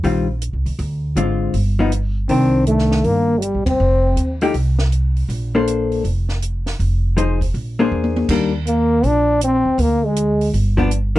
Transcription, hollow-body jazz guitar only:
0.04 0.26 D#3 medium
0.04 0.26 G3 soft
0.04 0.26 C4 medium
0.04 0.27 F4 medium
1.17 1.54 D3 medium
1.17 1.54 G#3 medium
1.17 1.54 C4 medium
1.17 1.55 F4 medium
1.79 1.91 F3 medium
1.79 1.91 B3 medium
1.79 1.91 D#4 medium
2.30 3.34 D#3 medium
2.30 3.35 D4 soft
4.42 4.53 F3 medium
4.42 4.54 A3 medium
4.42 4.54 D#4 medium
4.42 4.54 G4 medium
5.55 6.02 A#3 medium
5.55 6.02 D4 medium
5.55 6.03 A4 medium
5.55 6.03 C5 medium
7.17 7.39 F3 medium
7.17 7.39 D#4 medium
7.17 7.39 G#4 medium
7.17 7.39 C5 medium
7.79 8.27 A#3 medium
7.79 8.27 D4 medium
7.79 8.27 G#4 medium
7.79 8.27 C5 medium
8.30 8.51 D#3 medium
8.30 8.52 G3 medium
8.30 8.52 A#3 medium
8.30 8.52 D4 medium
10.77 10.89 F3 medium
10.77 10.90 B3 medium
10.77 10.90 D4 medium

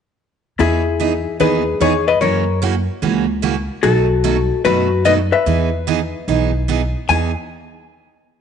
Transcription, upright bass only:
0.59 1.24 E2 medium
1.40 1.74 D#2 medium
1.80 2.15 E2 medium
2.21 2.86 F#2 medium
3.02 3.67 C#2 medium
3.84 4.49 B1 medium
4.65 5.30 F#2 medium
5.46 6.12 E2 medium
6.28 6.93 B1 medium
7.09 7.34 E2 medium

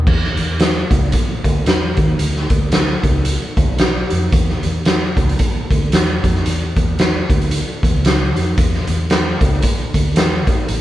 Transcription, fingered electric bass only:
0.07 0.33 E2 loud
0.39 0.82 E2 medium
0.91 1.09 C#2 medium
1.29 muted fingered electric bass stroke soft
1.44 1.63 D2 medium
1.67 1.92 E2 medium
1.98 2.16 D#2 medium
2.20 2.46 D2 medium
2.51 2.95 D2 medium
3.03 3.35 C#2 medium
3.58 3.69 D2 medium
3.69 4.04 B1 loud
4.12 4.29 F2 medium
4.33 4.58 E2 loud
4.65 5.08 E2 medium
5.17 5.35 C#2 medium
5.56 muted fingered electric bass stroke soft
5.71 5.88 D2 medium
5.93 6.18 E2 medium
6.24 6.42 F2 medium
6.47 6.72 E2 loud
6.77 7.20 E2 medium
7.30 7.60 D2 medium
7.83 7.92 E2 medium
7.94 8.36 C#2 medium
8.36 8.54 F2 medium
8.58 8.83 E2 loud
8.89 9.32 E2 medium
9.41 9.59 C#2 medium
9.79 muted fingered electric bass stroke soft
9.94 10.16 D2 medium
10.16 10.47 E2 medium
10.47 10.65 A#1 medium
10.69 10.80 A1 loud

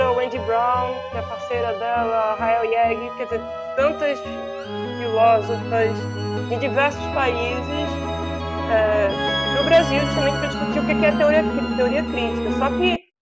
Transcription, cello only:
0.36 0.44 F2 soft
0.74 0.82 F2 soft
1.13 1.21 F2 soft
1.53 1.61 F2 soft
1.95 2.03 D#2 soft
2.39 2.47 D#2 soft
2.84 2.92 D#2 soft
3.31 3.39 D#2 soft
3.79 3.87 D#2 soft
4.24 4.32 D#2 soft
4.66 6.89 G#2 medium
6.93 9.12 E2 medium
9.10 10.53 C#2 medium
10.54 11.31 D2 medium
11.29 12.96 D#2 medium

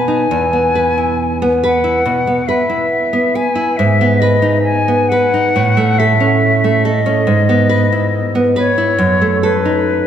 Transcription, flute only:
0.00 1.38 G#5 medium
1.62 2.49 F#5 medium
2.48 3.37 E5 medium
3.35 3.78 G#5 medium
3.77 4.21 E5 medium
4.20 4.63 D#5 medium
4.63 5.10 G#5 medium
5.09 6.00 F#5 medium
5.99 6.87 E5 medium
6.85 8.31 D#5 medium
8.57 9.42 C#5 medium
9.42 10.07 B4 medium

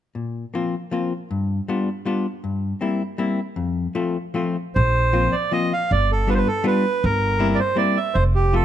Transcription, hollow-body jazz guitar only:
0.15 0.44 A#2 soft
0.54 0.75 F3 medium
0.54 0.74 A#3 soft
0.54 0.74 C4 soft
0.54 0.74 F4 medium
0.91 1.12 F3 medium
0.91 1.12 A#3 soft
0.91 1.12 C4 soft
0.91 1.12 F4 medium
1.31 1.59 G2 soft
1.68 1.88 G3 medium
1.68 1.89 B3 soft
1.68 1.89 D4 soft
1.68 1.88 F4 medium
2.05 2.26 G3 medium
2.05 2.26 B3 soft
2.05 2.26 D4 medium
2.05 2.26 F4 medium
2.44 2.72 G2 soft
2.81 3.02 G3 medium
2.81 3.02 A#3 soft
2.81 3.01 C4 soft
2.81 3.02 E4 medium
3.18 3.39 G3 medium
3.18 3.40 A#3 soft
3.18 3.39 C4 medium
3.18 3.39 E4 medium
3.56 3.86 F2 medium
3.95 4.16 F3 medium
3.95 4.16 A3 medium
3.95 4.16 C4 soft
3.95 4.16 F4 soft
4.34 4.56 F3 medium
4.34 4.56 A3 soft
4.34 4.56 C4 medium
4.34 4.56 F4 medium
5.13 5.34 F3 medium
5.13 5.34 A#3 soft
5.13 5.34 C4 soft
5.13 5.33 F4 medium
5.52 5.72 F3 medium
5.52 5.72 A#3 soft
5.52 5.72 C4 soft
5.52 5.72 F4 soft
6.27 6.48 G3 medium
6.27 6.48 B3 medium
6.27 6.48 D4 soft
6.27 6.48 F4 medium
6.64 6.84 G3 medium
6.64 6.85 B3 medium
6.64 6.84 D4 soft
6.64 6.85 F4 medium
7.39 7.60 G3 medium
7.39 7.60 A#3 medium
7.39 7.60 C4 soft
7.39 7.60 E4 medium
7.76 7.97 G3 medium
7.76 7.97 A#3 medium
7.76 7.97 C4 medium
7.76 7.97 E4 medium
8.53 8.65 F3 medium
8.53 8.65 A3 medium
8.53 8.65 C4 soft
8.53 8.65 F4 medium

